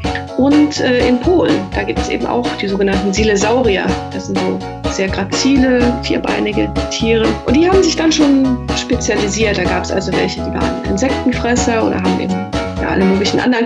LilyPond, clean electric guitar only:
\new Staff \with { instrumentName = "Clean electric guitar" } { \time 4/4 \key b \major \tempo 4 = 125 r4 <fis' ais' cis''>8 r4. <fis' ais' cis''>8 r8 | r4 <dis' fis' b'>8 r4. <dis' fis' b'>8 r8 | r4 <fis' ais' cis''>8 r4. <fis' ais' cis''>8 r8 | r4 <e' gis' cis''>8 r4. <e' gis' cis''>8 r8 |
r4 <dis' fis' b'>8 r4. <dis' fis' b'>8 r8 | r4 <e' gis' b'>8 r4. <e' gis' b'>8 r8 | r4 <cis' fis' ais'>8 r4. <cis' fis' ais'>8 r8 | }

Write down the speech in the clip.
und äh, in Polen. Da gibt es eben auch die sogenannten Silesaurier. Das sind so sehr grazile, vierbeinige Tiere. Und die haben sich dann schon spezialisiert. Da gab es also welche, die waren Insektenfresser oder haben eben ja, alle möglichen anderen